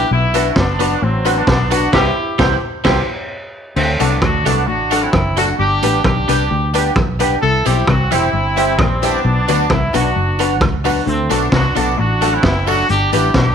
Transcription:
Already playing: G4
0.11 B1 B2 B3 E4
0.34 F#3 B3 D4 F#4 B4, closed hi-hat, tambourine
0.50 E4
0.56 F#1 F#2 B3 D4, kick, snare
0.79 F#3 B3 D4 F#4 B4, closed hi-hat, tambourine
1.01 A1 A2 F#3 C4, muted clean electric guitar stroke
1.25 F#3 B3 D4 F#4 B4, closed hi-hat, tambourine
1.37 B3 D4
1.47 B1 B2, kick, snare
1.70 F#3 B3 D4 F#4 B4, closed hi-hat, tambourine
1.92 C2 G3 C4 E4 G4 C5, kick, snare, crash
2.38 C2 G3 C4 E4 G4 C5, kick, snare
2.84 C2 G3 C4 E4 G4 C5, kick, snare, crash
3.76 D2 D3 A3 C4, crash
3.99 C2 C3 F#3 A3 B3 D4 F#4 A4, closed hi-hat, tambourine
4.22 D2 D3 D4 F#4, kick, cross-stick
4.45 C2 C3 F#3 A3 B3 D4 F#4 A4, closed hi-hat, tambourine
4.67 A1 A2 D4 F#4
4.91 F#3 A3 D4 F#4 A4, closed hi-hat, tambourine
5.02 C4 E4
5.13 F#1 F#2, muted clean electric guitar stroke, kick, cross-stick
5.37 F#3 A3 D4 F#4 A4, closed hi-hat, tambourine
5.58 G1 G2 D4 G4
5.82 A1 A2 G3 B3 D4 G4 B4, closed hi-hat, tambourine
6.04 B1 B2 D4 G4, kick, cross-stick
6.28 C2 C3 G3 B3 D4 G4 B4, closed hi-hat, tambourine
6.51 D2 D3
6.74 G3 B3 D4 G4 B4, closed hi-hat, tambourine
6.96 B1 B2, kick, cross-stick
7.19 G3 B3 D4 G4 B4, closed hi-hat, tambourine
7.42 C2 C3 E4 A4
7.65 B1 B2 G3 C4 E4 G4 C5, closed hi-hat, tambourine
7.87 C2 C3 C4 F#4, kick, cross-stick
8.11 E1 E2 G3 C4 E4 G4 C5, closed hi-hat, tambourine
8.33 G1 G2
8.56 G3 C4 E4 G4 C5, closed hi-hat, tambourine
8.79 A#1 A#2 G3 C4, kick, cross-stick
9.02 G3 B3 C4 D4 E4 G4 C5, closed hi-hat, tambourine
9.24 B1 B2
9.48 D2 D3 F#3 B3 D4 F#4 B4, closed hi-hat, tambourine
9.70 C2 C3 B3 E4, kick, cross-stick
9.93 B1 B2 F#3 B3 D4 F#4 B4, closed hi-hat, tambourine
10.16 F#1 F#2
10.39 F#3 B3 D4 F#4 B4, closed hi-hat, tambourine
10.61 C#2 C#3, muted clean electric guitar stroke, kick, cross-stick
10.84 F#3 B3 D4 F#4 B4, open hi-hat, tambourine
11.06 D2 D3 A3 C4, hi-hat pedal
11.30 B1 B2 F#3 A3 B3 D4 F#4 A4, closed hi-hat, tambourine
11.52 C2 C3 D4 F#4, kick, snare
11.75 B1 B2 F#3 A3 B3 D4 F#4 A4, closed hi-hat, tambourine
11.97 A1 A2 D4 F#4
12.21 F#3 A3 D4 F#4 A4, closed hi-hat, tambourine
12.33 C4 E4
12.43 F#1 F#2, muted clean electric guitar stroke, kick, snare
12.66 F#3 A3 D4 F#4 A4, open hi-hat, tambourine
12.89 G1 G2 D4 G4, hi-hat pedal
13.12 A1 A2 G3 B3 D4 E4 G4 B4, closed hi-hat, tambourine
13.34 B1 B2 D4 G4, kick, snare

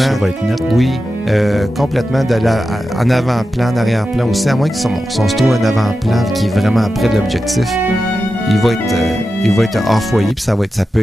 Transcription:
Already playing: A2 B3 E4 A4
0.14 C#4 C#5
0.37 E4
0.59 E2 E3 B3 E4 B4
0.84 F#3
1.05 G#3 B4
1.41 G#3
1.51 D#2 A3 B3 F#4 B4
1.75 B3
1.97 A3 B4
2.21 F#3
2.42 E2 E3 B3 G#4 B4
2.67 G#3
2.89 F#3 B4
3.12 E3
3.34 G#3
3.57 F#3
3.80 G#3 B4
4.03 B3
4.23 G2 G3 B3 E4 B4
4.49 A3
4.70 B3 E5
5.06 B3
5.14 A2 A3 C#4 E4 E5
5.39 E4
5.61 C#4 E5
5.84 B3
6.06 F#2 A3 F#4 D5
6.30 C#4
6.52 B3 D5
6.75 A3
6.96 B1 F#3 C#4 F#4 D5
7.21 B3
7.42 D4 D5
7.65 F#4
7.87 A2 F#3 F#4 C#5 F#5
8.12 G3
8.34 A3 F#5
8.70 A3
8.79 G2 B3 E4 E5
9.16 A3
9.27 G3 E5
9.50 F#3
9.74 A2 F#3 C#4 E4 C#5 E5
10.22 A2 E3 C#4 E4 C#5 E5

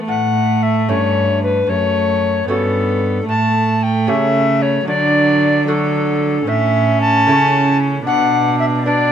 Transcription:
0.07 A2 A3 F#5
0.62 E5
0.89 G2 A3 C#4 E4 C#5
1.42 B4
1.67 F#2 A3 C#5
2.48 G2 A3 B3 C#4 F#4 A4
3.27 A2 A3 A5
3.83 G5
4.07 C#3 A3 C#4 G4 E5
4.62 C#5
4.87 D3 F#3 D5
5.67 F#3 A3 D4 F#4 A4
6.47 A2 C#4 E5
7.01 A5
7.27 C#3 A3 C#4 E4
8.06 B2 D4 F#5
8.59 E5
8.85 B3 D4 D5

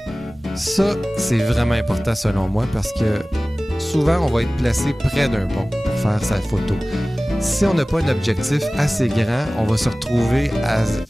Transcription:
0.06 D2 D3 F#3 A3 C#4 F#4
0.44 D3 F#3 A3 C#4 F#4
0.67 A4
0.79 A1 D3 F#3 A3 C#4 F#4
1.03 C#5
1.16 D3 F#3 A3 C#4 F#4
1.39 D5
1.51 D2 D3 F#3 A3
1.55 C#4 F#4
1.89 D3 F#3 A3 C#4 F#4
2.25 A1 D3 F#3 A3 C#4 F#4
2.62 D3 F#3 A3 C#4 F#4
2.85 C#5
2.96 E2 E3 B3
3.00 D4 G4
3.32 D2 E3 B3 D4 G4 B4
3.58 A4
3.68 E2 E3 B3 D4 G4
3.94 G4
4.05 D2 E3 B3 D4 G4
4.28 G#4
4.40 C#2 C#3 E3 B3 C#4 G#4
4.66 B4
4.77 G#1 C#3 E3 B3 C#4 G#4
5.00 E5
5.12 F#1 C#3 E3 A#3 C#4 F#4
5.49 A#1 C#3 E3 A#3 C#4 F#4
5.72 C#5
5.84 B1 B2 F#3 A3 D4 F#4
6.20 A1 B2 F#3 A3 D4 F#4 B4
6.44 A4
6.56 F#1 B2 F#3 A3 D4 F#4
6.81 F#4
6.91 B1 B2 F#3 A3 D4 F#4
7.18 D5
7.28 A1 E3 G3 C4 E4 A4
7.52 C5
7.64 E2 E3 G3 C4 E4 A4
7.87 B4, muted upright bass stroke
8.00 F#2 D3 A3 C4 F#4 A4
8.37 A2 D3 A3 C4 F#4 A4
8.62 E5
8.72 G2 D3 F#3 B3 D4 G4
9.08 F#2 D3 F#3 B3 D4 G4 D5
9.32 C#5, muted upright bass stroke
9.44 E2 D3 F#3 B3 D4 G4
9.69 B4
9.80 D2 D3 F#3 B3 D4 G4
10.06 D#5
10.16 C2 C3 G3 A#3 D#4 G4
10.50 A#1 C3 G3 A#3 D#4 G4
10.55 D5
10.76 C5
10.87 F1 F3 C4 D#4 A4

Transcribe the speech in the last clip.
Ça, c'est vraiment important selon moi parce que souvent, on va être placé près d'un pont pour faire sa photo. Si on n'a pas un objectif assez grand, on va se retrouver à